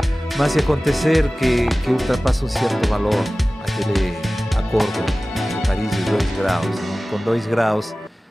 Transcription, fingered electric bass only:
0, 0, Header, 1, 2, 480
1, 0, Start_track
1, 0, Tempo, 560748
1, 28, Time_signature, 4, 2, 24, 8
1, 6909, End_track
2, 0, Start_track
2, 0, Title_t, "Fingered electric bass"
2, 0, Program_c, 0, 33
2, 25, Note_on_c, 0, 40, 94
2, 267, Note_off_c, 0, 40, 0
2, 267, Note_on_c, 0, 28, 96
2, 440, Note_off_c, 0, 28, 0
2, 505, Note_on_c, 0, 40, 90
2, 679, Note_off_c, 0, 40, 0
2, 746, Note_on_c, 0, 28, 89
2, 835, Note_off_c, 0, 28, 0
2, 985, Note_on_c, 0, 40, 80
2, 1074, Note_off_c, 0, 40, 0
2, 1228, Note_on_c, 0, 28, 99
2, 1315, Note_off_c, 0, 28, 0
2, 1352, Note_on_c, 0, 28, 98
2, 1435, Note_off_c, 0, 28, 0
2, 1706, Note_on_c, 0, 28, 96
2, 1794, Note_off_c, 0, 28, 0
2, 1830, Note_on_c, 0, 28, 82
2, 1914, Note_off_c, 0, 28, 0
2, 1945, Note_on_c, 0, 33, 98
2, 2187, Note_off_c, 0, 33, 0
2, 2187, Note_on_c, 0, 45, 91
2, 2360, Note_off_c, 0, 45, 0
2, 2427, Note_on_c, 0, 33, 95
2, 2600, Note_off_c, 0, 33, 0
2, 2669, Note_on_c, 0, 45, 90
2, 2756, Note_off_c, 0, 45, 0
2, 2906, Note_on_c, 0, 33, 88
2, 2995, Note_off_c, 0, 33, 0
2, 3148, Note_on_c, 0, 45, 100
2, 3235, Note_off_c, 0, 45, 0
2, 3270, Note_on_c, 0, 45, 97
2, 3354, Note_off_c, 0, 45, 0
2, 3386, Note_on_c, 0, 33, 77
2, 3474, Note_off_c, 0, 33, 0
2, 3631, Note_on_c, 0, 45, 93
2, 3717, Note_off_c, 0, 45, 0
2, 3753, Note_on_c, 0, 45, 89
2, 3836, Note_off_c, 0, 45, 0
2, 3865, Note_on_c, 0, 33, 97
2, 4110, Note_off_c, 0, 33, 0
2, 4110, Note_on_c, 0, 45, 95
2, 4281, Note_off_c, 0, 45, 0
2, 4346, Note_on_c, 0, 33, 94
2, 4519, Note_off_c, 0, 33, 0
2, 4590, Note_on_c, 0, 45, 90
2, 4676, Note_off_c, 0, 45, 0
2, 4826, Note_on_c, 0, 33, 82
2, 4914, Note_off_c, 0, 33, 0
2, 5067, Note_on_c, 0, 45, 95
2, 5155, Note_off_c, 0, 45, 0
2, 5189, Note_on_c, 0, 45, 95
2, 5274, Note_off_c, 0, 45, 0
2, 5305, Note_on_c, 0, 33, 97
2, 5394, Note_off_c, 0, 33, 0
2, 5548, Note_on_c, 0, 45, 91
2, 5635, Note_off_c, 0, 45, 0
2, 5671, Note_on_c, 0, 45, 84
2, 5755, Note_off_c, 0, 45, 0
2, 6909, End_track
0, 0, End_of_file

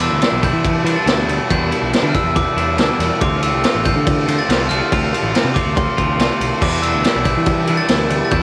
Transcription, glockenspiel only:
0, 0, Header, 1, 2, 480
1, 0, Start_track
1, 0, Tempo, 426743
1, 1691, Time_signature, 4, 2, 24, 8
1, 9471, End_track
2, 0, Start_track
2, 0, Title_t, "Glockenspiel"
2, 0, Program_c, 0, 9
2, 17, Note_on_c, 0, 88, 94
2, 459, Note_off_c, 0, 88, 0
2, 497, Note_on_c, 0, 91, 118
2, 1083, Note_on_c, 0, 93, 113
2, 1112, Note_off_c, 0, 91, 0
2, 1645, Note_off_c, 0, 93, 0
2, 1697, Note_on_c, 0, 91, 116
2, 2310, Note_off_c, 0, 91, 0
2, 2356, Note_on_c, 0, 89, 70
2, 2414, Note_off_c, 0, 89, 0
2, 2420, Note_on_c, 0, 88, 108
2, 2639, Note_off_c, 0, 88, 0
2, 2652, Note_on_c, 0, 86, 94
2, 3327, Note_off_c, 0, 86, 0
2, 3607, Note_on_c, 0, 86, 110
2, 3854, Note_on_c, 0, 88, 99
2, 3857, Note_off_c, 0, 86, 0
2, 4330, Note_on_c, 0, 91, 112
2, 4347, Note_off_c, 0, 88, 0
2, 4932, Note_on_c, 0, 93, 110
2, 4948, Note_off_c, 0, 91, 0
2, 5275, Note_on_c, 0, 89, 103
2, 5302, Note_off_c, 0, 93, 0
2, 6196, Note_off_c, 0, 89, 0
2, 6232, Note_on_c, 0, 86, 96
2, 6463, Note_off_c, 0, 86, 0
2, 6482, Note_on_c, 0, 84, 97
2, 7159, Note_off_c, 0, 84, 0
2, 7441, Note_on_c, 0, 86, 108
2, 7676, Note_on_c, 0, 88, 92
2, 7690, Note_off_c, 0, 86, 0
2, 8126, Note_off_c, 0, 88, 0
2, 8149, Note_on_c, 0, 91, 101
2, 8743, Note_on_c, 0, 93, 109
2, 8773, Note_off_c, 0, 91, 0
2, 9264, Note_off_c, 0, 93, 0
2, 9278, Note_on_c, 0, 93, 78
2, 9349, Note_on_c, 0, 91, 121
2, 9359, Note_off_c, 0, 93, 0
2, 9471, Note_off_c, 0, 91, 0
2, 9471, End_track
0, 0, End_of_file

